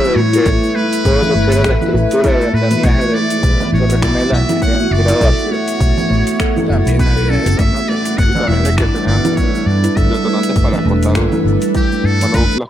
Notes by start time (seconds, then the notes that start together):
Already playing: A3 E4 B4 E5
0.04 B3, cabasa
0.15 A2 C#5
0.33 E4, closed hi-hat, cabasa
0.46 A1 A4, kick, closed hi-hat, cabasa
0.63 cabasa
0.75 A3 B4
0.93 closed hi-hat, cabasa
1.05 A1 A3, kick, closed hi-hat, cabasa
1.22 low conga, cabasa
1.35 G1 A3
1.52 closed hi-hat, cabasa
1.64 A1 A4, finger snap, kick, closed hi-hat, cabasa
1.82 E4, low conga, cabasa
1.94 A1
2.11 closed hi-hat, cabasa
2.19 B4
2.24 E4 A4, kick, closed hi-hat, cabasa
2.41 A3, cabasa
2.54 A2 B4
2.71 E3, closed hi-hat, cabasa
2.83 B1 A3 B3 C#5, kick, closed hi-hat, cabasa
3.01 F#4, cabasa
3.13 A3 D5
3.30 closed hi-hat, cabasa
3.43 B1 B3, kick, closed hi-hat, cabasa
3.56 F#5
3.60 E3, low conga, cabasa
3.72 A1 E4 C#5
3.90 closed hi-hat, cabasa
4.02 B1 E4 D5, finger snap, kick, closed hi-hat, cabasa
4.19 F#3, cabasa
4.32 B1 E5
4.49 E4, closed hi-hat, low conga, cabasa
4.62 F#5, kick, closed hi-hat, cabasa
4.79 B3, cabasa
4.91 F#1 D5
5.08 E4, closed hi-hat, cabasa
5.21 B1 A4, kick, closed hi-hat, cabasa
5.38 cabasa
5.51 A3 C#5
5.68 closed hi-hat, cabasa
5.80 B1 A3, kick, closed hi-hat, cabasa
5.97 low conga, cabasa
6.10 A1 A3
6.27 closed hi-hat, cabasa
6.39 A4, finger snap, kick, closed hi-hat, cabasa
6.57 E4, low conga, cabasa
6.70 F#1
6.86 B1 E3, closed hi-hat, cabasa
6.99 B4, kick, closed hi-hat, cabasa
7.16 A4, cabasa
7.29 C#4 A4
7.46 F#1 B3, closed hi-hat, cabasa
7.59 G1 G3 A3 E5, kick, closed hi-hat, cabasa
7.65 D4
7.76 cabasa
7.88 A3 D5
8.05 A4, closed hi-hat, cabasa
8.15 G1 B3 B4 F#5, kick, closed hi-hat, cabasa
8.35 E3, low conga, cabasa
8.47 E1 E4 E5
8.65 closed hi-hat, cabasa
8.77 G1 E4 D5, finger snap, kick, closed hi-hat, cabasa
8.95 G3, cabasa
9.07 G1 D5
9.25 E4, closed hi-hat, low conga, cabasa
9.36 C#5, kick, closed hi-hat, cabasa
9.55 B3, cabasa
9.66 G2 D5
9.84 E4, closed hi-hat, cabasa
9.96 G1 A4 E5, kick, closed hi-hat, cabasa
10.14 cabasa
10.26 A3
10.43 closed hi-hat, cabasa
10.56 G1 A3, kick, closed hi-hat, cabasa
10.73 low conga, cabasa
10.85 E1 A3
11.03 closed hi-hat, cabasa
11.15 G1 A4, finger snap, kick, closed hi-hat, cabasa
11.32 E4, low conga, cabasa
11.44 G1
11.62 closed hi-hat, cabasa
11.75 E4 G4, kick, closed hi-hat, cabasa
11.92 A3, cabasa
12.04 G2 A4
12.21 E3, closed hi-hat, cabasa
12.34 F#1 E3 A3 B4, kick, closed hi-hat, cabasa
12.51 C#4, cabasa